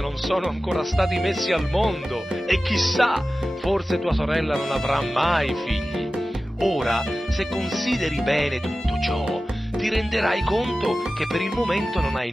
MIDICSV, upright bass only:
0, 0, Header, 1, 2, 480
1, 0, Start_track
1, 0, Tempo, 454201
1, 976, Time_signature, 7, 3, 24, 8
1, 6733, Tempo, 449775
1, 12933, End_track
2, 0, Start_track
2, 0, Title_t, "Upright bass"
2, 0, Program_c, 0, 32
2, 0, Note_on_c, 0, 33, 96
2, 274, Note_off_c, 0, 33, 0
2, 479, Note_on_c, 0, 38, 86
2, 778, Note_off_c, 0, 38, 0
2, 970, Note_on_c, 0, 41, 93
2, 1383, Note_off_c, 0, 41, 0
2, 1659, Note_on_c, 0, 36, 87
2, 1959, Note_off_c, 0, 36, 0
2, 2167, Note_on_c, 0, 41, 85
2, 2465, Note_off_c, 0, 41, 0
2, 2654, Note_on_c, 0, 41, 84
2, 3065, Note_off_c, 0, 41, 0
2, 3340, Note_on_c, 0, 36, 82
2, 3640, Note_off_c, 0, 36, 0
2, 3840, Note_on_c, 0, 41, 82
2, 4139, Note_off_c, 0, 41, 0
2, 4334, Note_on_c, 0, 38, 102
2, 4745, Note_off_c, 0, 38, 0
2, 5018, Note_on_c, 0, 33, 99
2, 5318, Note_off_c, 0, 33, 0
2, 5514, Note_on_c, 0, 38, 82
2, 5813, Note_off_c, 0, 38, 0
2, 6016, Note_on_c, 0, 38, 91
2, 6424, Note_off_c, 0, 38, 0
2, 6700, Note_on_c, 0, 33, 104
2, 6999, Note_off_c, 0, 33, 0
2, 7197, Note_on_c, 0, 38, 84
2, 7497, Note_off_c, 0, 38, 0
2, 7701, Note_on_c, 0, 40, 105
2, 8110, Note_off_c, 0, 40, 0
2, 8387, Note_on_c, 0, 35, 93
2, 8685, Note_off_c, 0, 35, 0
2, 8888, Note_on_c, 0, 40, 92
2, 9185, Note_off_c, 0, 40, 0
2, 9379, Note_on_c, 0, 38, 93
2, 9789, Note_off_c, 0, 38, 0
2, 10059, Note_on_c, 0, 33, 93
2, 10359, Note_off_c, 0, 33, 0
2, 10549, Note_on_c, 0, 38, 81
2, 10851, Note_off_c, 0, 38, 0
2, 11051, Note_on_c, 0, 38, 94
2, 11462, Note_off_c, 0, 38, 0
2, 11737, Note_on_c, 0, 33, 87
2, 12036, Note_off_c, 0, 33, 0
2, 12245, Note_on_c, 0, 38, 91
2, 12541, Note_off_c, 0, 38, 0
2, 12739, Note_on_c, 0, 38, 97
2, 12933, Note_off_c, 0, 38, 0
2, 12933, End_track
0, 0, End_of_file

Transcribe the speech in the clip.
non sono ancora stati messi al mondo e chissà, forse tua sorella non avrà mai figli. Ora, se consideri bene tutto ciò, ti renderai conto che per il momento non hai